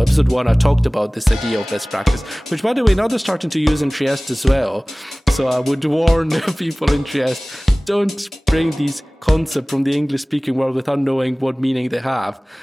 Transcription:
0.07 B1, closed hi-hat
0.30 closed hi-hat
0.47 A#1
1.27 kick, crash
1.68 closed hi-hat
1.91 closed hi-hat
2.06 kick, cross-stick, closed hi-hat
2.31 closed hi-hat
2.46 closed hi-hat
2.87 kick, closed hi-hat
3.10 closed hi-hat
3.27 closed hi-hat
3.51 closed hi-hat
3.67 kick, cross-stick, closed hi-hat
3.90 closed hi-hat
4.07 open hi-hat
4.47 kick, closed hi-hat
4.88 closed hi-hat
5.11 closed hi-hat
5.27 kick, cross-stick, closed hi-hat
5.51 closed hi-hat
5.66 closed hi-hat
6.08 kick, closed hi-hat
6.30 cross-stick, closed hi-hat
6.48 closed hi-hat
6.71 closed hi-hat
6.88 kick, cross-stick, closed hi-hat
7.11 closed hi-hat
7.27 open hi-hat
7.68 kick, closed hi-hat
8.09 closed hi-hat
8.32 closed hi-hat
8.47 kick, cross-stick, closed hi-hat
8.72 closed hi-hat
8.88 closed hi-hat
9.29 kick, closed hi-hat
9.51 closed hi-hat
9.69 closed hi-hat
9.92 closed hi-hat

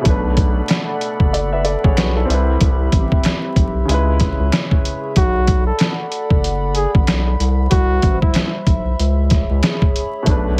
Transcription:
Already playing: B5
0.01 B2 A3 A4 D5 F#5
0.05 B1 D4, kick, closed hi-hat
0.10 B4
0.37 kick, closed hi-hat
0.68 finger snap, snare, closed hi-hat
1.01 closed hi-hat
1.20 F#1, kick
1.33 A4 D5, closed hi-hat
1.53 B4 E5
1.64 A4 D5, closed hi-hat
1.84 A1 G#4 C#5, kick
1.97 B1 F#4 B4, finger snap, snare, closed hi-hat
2.16 E4 A4
2.25 C2 G3 C4
2.30 C4 E4 G4 B4 E5, closed hi-hat
2.61 C2, kick, closed hi-hat
2.92 A1, kick, closed hi-hat
3.12 kick
3.24 finger snap, snare, closed hi-hat
3.56 B1, kick, closed hi-hat
3.85 C#2 C#3 G#3, closed hi-hat
3.90 E4 G#4 C#5 E5
3.94 B4
4.20 kick, snare, closed hi-hat
4.40 C#2
4.52 finger snap, snare, closed hi-hat
4.71 kick
4.85 closed hi-hat
5.16 B1 F#4 A4 D5 F#5 B5, kick, closed hi-hat
5.47 kick, closed hi-hat
5.67 A4
5.79 finger snap, snare, closed hi-hat
6.12 closed hi-hat
6.30 F#1, kick
6.44 closed hi-hat
6.75 G#4, closed hi-hat
6.95 A1, kick
7.07 B1, finger snap, snare, closed hi-hat
7.40 C2 G3 C5 E5, closed hi-hat
7.71 C2 F#4, kick, closed hi-hat
8.02 A1, kick, closed hi-hat
8.22 E4, kick
8.34 finger snap, snare, closed hi-hat
8.67 B1, kick, closed hi-hat
8.99 C#2 G#4 C#5 B5, closed hi-hat
9.30 kick, snare, closed hi-hat
9.50 C#2
9.63 finger snap, snare, closed hi-hat
9.82 kick
9.96 closed hi-hat
10.23 B2 A3 A4 D5 F#5, closed hi-hat
10.27 B1 D4, kick
10.31 B4

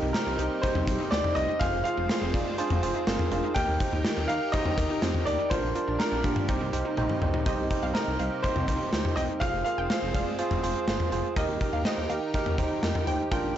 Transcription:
Already playing: C3 G3 A#3 D#4 G4 A#4
0.02 C2 D#4
0.13 D#4 G4 A#4, snare, closed hi-hat
0.27 C2 C4
0.39 C2 D#4 G4 C5, closed hi-hat
0.62 D#4 G4 C5, kick, closed hi-hat
0.75 C2 C4, mid tom
0.87 C2 D#4 G4 C5, kick, closed hi-hat
1.00 D#4
1.11 D2 C4 D#4 G4 C5 D5, snare, closed hi-hat
1.24 mid tom
1.35 C2 D4 D#4 G4 C5 D#5, closed hi-hat
1.49 D#4
1.59 F1 G#3 C4 F4 G#4 C5 F5, kick, closed hi-hat
1.73 F1
1.84 F4 G#4 C5 F5, closed hi-hat
1.97 F1 F4
2.09 F4 G#4 C5, snare, closed hi-hat
2.22 F1 C4
2.34 F1 D#4 F4 G#4 D5, kick, closed hi-hat
2.58 D4 F4 G#4 C5, closed hi-hat
2.70 F1 C4, mid tom
2.83 F1 F4 G#4 C5, closed hi-hat
2.95 D#4
3.07 G1 C4 F4 G#4 A#4, snare, closed hi-hat
3.19 mid tom
3.31 F1 D4 F4 G#4 A#4, closed hi-hat
3.44 D#4
3.54 D#2 D#3 D#4 G4 A#4 G5, kick, closed hi-hat
3.68 D#2
3.80 D#4 G4 C5, kick, closed hi-hat
3.93 D#2 D#4
4.05 D#4 G4 A#4, snare, closed hi-hat
4.17 D#2 C4
4.28 D#2 D#4 G4 A#4 F5, closed hi-hat
4.52 D#4 G4 C5 D#5, kick, closed hi-hat
4.66 D#2 D4, mid tom
4.78 D#2 D#4 G4 A#4, kick, closed hi-hat
4.90 D#4
5.02 F2 C4 D#4 G4 C5, snare, closed hi-hat
5.14 mid tom
5.25 D#2 D4 D#4 G4 A#4 D5, closed hi-hat
5.39 D#4
5.50 A#1 G3 A#3 D4 F4 A#4 C5, kick, closed hi-hat
5.63 A#1
5.75 D4 F4 A#4, closed hi-hat
5.88 A#1 D4
5.99 D4 F4 A#4, snare, closed hi-hat
6.12 A#1 C4
6.24 A#1 D4 F4 G4, kick, closed hi-hat
6.36 mid tom
6.48 C2 C3 D#4 G4 C5, kick, closed hi-hat
6.61 C2 C4
6.73 C2 D#4 G4 C5, closed hi-hat
6.85 D#4
6.97 A#1 C4 D#4 G4 C5, high tom
7.10 mid tom
7.22 C2 D4 D#4 G4 C5, mid tom
7.34 D#4, floor tom
7.46 C2 C3 G3 A#3 D#4 G4 C5 D#5, kick, closed hi-hat
7.58 C2
7.71 D#4 G4 C5, kick, closed hi-hat
7.83 C2 F5
7.94 G4 A#4 C5 D#5, snare, closed hi-hat
8.07 C2
8.19 C2 D#4 G4 C5 F5, closed hi-hat
8.43 D#4 G4 C5, kick, closed hi-hat
8.56 C2, mid tom
8.68 C2 D#4 G4 C5, kick, closed hi-hat
8.93 D2 D#4 G4 C5, snare, closed hi-hat
9.05 mid tom
9.16 C2 D#4 G4 C5 D#5 G5, closed hi-hat
9.40 F1 G#3 C4 F4 G#4 C5 F5, kick, closed hi-hat
9.54 F1
9.64 F4 G#4 A#4 F5, closed hi-hat
9.78 F1 G5
9.90 F4 G#4 C5 F5, snare, closed hi-hat
10.03 F1
10.14 F1 F4 G#4 D5 F5, kick, closed hi-hat
10.39 F4 G#4 C5, closed hi-hat
10.51 F1, mid tom
10.63 F1 F4 G#4 C5, closed hi-hat
10.88 G1 F4 G#4 C5, snare, closed hi-hat
11.00 mid tom
11.12 F1 F4 G#4 C5, closed hi-hat
11.36 D#2 D#3 D#4 G4 A#4 D#5, kick, closed hi-hat
11.49 D#2
11.61 D#4 G4 A#4, kick, closed hi-hat
11.73 D#2 F5
11.85 D#4 G4 C5 D#5, snare, closed hi-hat
11.98 D#2
12.10 D#2 D#4 G4 A#4 F5, closed hi-hat
12.34 D#4 G4 A#4, kick, closed hi-hat
12.46 D#2, mid tom
12.58 D#2 D#4 G4 C5, kick, closed hi-hat
12.83 F2 D#4 G4 A#4, snare, closed hi-hat
12.95 mid tom
13.07 D#2 D#4 G4 C5 G5, closed hi-hat
13.31 A#1 A#3 D4 F4 A#4 G5, kick, closed hi-hat
13.44 A#1

